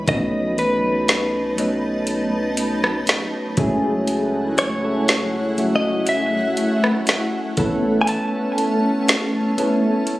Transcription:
Already playing: B4
0.07 B1 F#3 A3 B3 C#4 D#4 D#5 A5, kick, closed hi-hat
0.58 B4, closed hi-hat
1.08 snare, closed hi-hat
1.58 F#3 A3 B3 C#4 D#4, closed hi-hat
2.07 closed hi-hat
2.57 closed hi-hat
2.84 cross-stick
3.07 snare, closed hi-hat
3.57 C#2 F#3 A3 C#4 E4 G#4 F#5, kick, closed hi-hat
4.07 closed hi-hat
4.58 C#5, closed hi-hat
4.82 F#3 A3 C#4 E4 A4
5.08 snare, closed hi-hat
5.57 F#3 A3 C#4 E4 F#4, closed hi-hat
5.76 D#5
6.07 E5, closed hi-hat
6.57 closed hi-hat
6.84 cross-stick
7.07 snare, closed hi-hat
7.57 A1 A3 B3 C#4 E4 A4 A5, kick, closed hi-hat
8.01 G#5
8.07 A5, closed hi-hat
8.58 closed hi-hat
9.08 snare, closed hi-hat
9.57 A3 B3 C#4 E4 A4 A5, closed hi-hat
10.07 closed hi-hat

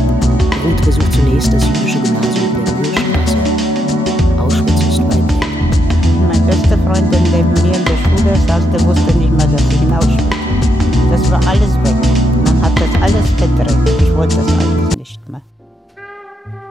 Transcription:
Already playing: B1 D3 F#3 B3 F#4
0.09 B3, muted conga, high conga
0.22 B1 A3, muted conga, low conga, shaker
0.39 F#4, kick, mid tom, open hi-hat, shaker
0.52 E4, cross-stick, open hi-hat, shaker
0.70 F#1
0.83 kick, muted conga, shaker
1.00 mid tom, open hi-hat, high conga, shaker
1.13 B1 B3, open hi-hat, shaker
1.44 B1 A3, shaker
1.61 D4, open hi-hat, low conga, shaker
1.74 C#5, open hi-hat, shaker
1.92 B3, open hi-hat
2.05 A3, shaker
2.23 F#4, open hi-hat, high conga, shaker
2.36 E4, open hi-hat, shaker
2.55 muted conga, high conga
2.66 muted conga, low conga, shaker
2.84 open hi-hat, shaker
2.97 B3, cross-stick, open hi-hat, high conga, shaker
3.14 mid tom, muted conga, low conga
3.27 A3, muted conga, high conga, shaker
3.45 D4, open hi-hat, shaker
3.58 open hi-hat, shaker
3.76 B3, open hi-hat
3.89 A3, high conga, shaker
4.06 F#4, open hi-hat, low conga, shaker
4.19 E2 G3 B3 E4, kick, open hi-hat, shaker
4.50 A3, shaker
4.68 E2 D4, open hi-hat, shaker
4.81 open hi-hat, shaker
4.98 B3, muted conga, high conga
5.11 E2 A3, muted conga, low conga, shaker
5.29 D4, kick, mid tom, open hi-hat, shaker
5.42 E4, cross-stick, open hi-hat, shaker
5.60 E1
5.72 kick, muted conga, shaker
5.90 mid tom, open hi-hat, high conga, shaker
6.03 E2 B3, open hi-hat, shaker
6.33 E2 A3, shaker
6.51 D4, open hi-hat, low conga, shaker
6.64 E2, kick, open hi-hat, shaker
6.82 B3
6.95 A3, shaker
7.12 E2 D4, open hi-hat, high conga, shaker
7.25 E4, open hi-hat, shaker
7.43 high conga
7.56 E2, low conga, shaker
7.74 open hi-hat, shaker
7.87 B3, kick, cross-stick, open hi-hat, high conga, shaker
8.04 E1, mid tom, muted conga, low conga
8.17 A3, muted conga, high conga, shaker
8.35 D4, kick, open hi-hat, shaker
8.48 E2, open hi-hat, shaker
8.66 B3
8.78 E2 A3, high conga, shaker
8.96 D4, open hi-hat, low conga, shaker
9.09 B1 F#3 E4 F#4, kick, open hi-hat, shaker
9.40 shaker
9.58 B1, open hi-hat, shaker
9.70 B3, open hi-hat, shaker
9.89 muted conga, high conga
10.01 B1 A3, muted conga, low conga, shaker
10.19 D4, kick, mid tom, open hi-hat, shaker
10.32 cross-stick, open hi-hat, shaker
10.50 F#1 B3
10.62 A3, kick, muted conga, shaker
10.80 D4, mid tom, open hi-hat, high conga, shaker
10.93 B1 E4, open hi-hat, shaker
11.24 B1, shaker
11.42 open hi-hat, low conga, shaker
11.53 B1 B3 E4, kick, open hi-hat, shaker
11.84 A3, shaker
12.02 B1 D4, open hi-hat, high conga, shaker
12.15 open hi-hat, shaker
12.33 B3, high conga
12.45 B1 A3, low conga, shaker
12.64 D4, kick, open hi-hat, shaker
12.76 E4, kick, cross-stick, open hi-hat, high conga, shaker
12.94 F#1, mid tom, muted conga, low conga
13.08 muted conga, high conga, shaker
13.25 kick, open hi-hat, shaker
13.38 B1 D4, open hi-hat, shaker
13.68 B1 B3, high conga, shaker
13.86 A4, open hi-hat, low conga, shaker
13.99 E2 D3, kick, open hi-hat, shaker
14.17 B3
14.29 A3, shaker
14.47 E2 D4, open hi-hat, shaker
14.60 E4, open hi-hat, shaker
14.78 muted conga, high conga
14.91 shaker

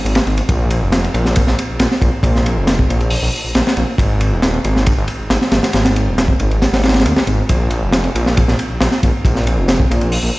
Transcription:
0.05 G#1, ride
0.15 snare, ride
0.27 G#1, ride
0.37 ride
0.49 A#1, kick, ride
0.70 ride
0.81 F1
0.92 snare, ride
1.04 ride
1.14 A#1, ride
1.25 snare
1.36 kick, ride
1.47 A#1, snare
1.59 ride
1.69 A#1
1.80 A#1, snare, ride
1.91 snare
2.02 A#1, kick, ride
2.23 A#1, kick, ride
2.35 snare
2.46 ride
2.56 F1
2.67 snare, ride
2.79 kick
2.89 A#1, ride
3.00 ride
3.10 open hi-hat
3.22 A#1
3.45 A#1
3.55 A#1, snare, ride
3.67 snare
3.77 A#1, ride
3.98 G#1, kick, ride
4.21 ride
4.32 D#1
4.42 snare, ride
4.54 ride
4.64 G#1, ride
4.76 snare
4.86 kick, ride
4.98 G#1
5.08 ride
5.20 G#1
5.30 G#1, snare, ride
5.41 snare
5.52 G#1, snare, ride
5.63 snare, ride
5.73 G#1, snare, ride
5.85 snare, ride
5.96 ride
6.07 D#1
6.18 snare, ride
6.28 kick
6.40 G#1, ride
6.51 ride
6.62 snare, ride
6.72 G#1, snare, ride
6.83 snare, ride
6.89 snare, ride
6.94 snare, ride
7.00 snare, ride
7.05 D#2, ride
7.17 snare
7.27 G#1, ride
7.49 A#1, kick, ride
7.70 ride
7.82 F1
7.92 snare, ride
8.04 ride
8.15 A#1, ride
8.26 snare
8.37 kick, ride
8.48 A#1, snare
8.59 ride
8.70 A#1
8.81 A#1, snare, ride
8.91 snare
9.03 A#1, kick, ride
9.25 A#1, kick, ride
9.35 snare
9.47 ride
9.57 F1
9.68 snare, ride
9.80 kick
9.90 A#1, ride
10.01 ride
10.12 open hi-hat
10.23 A#1

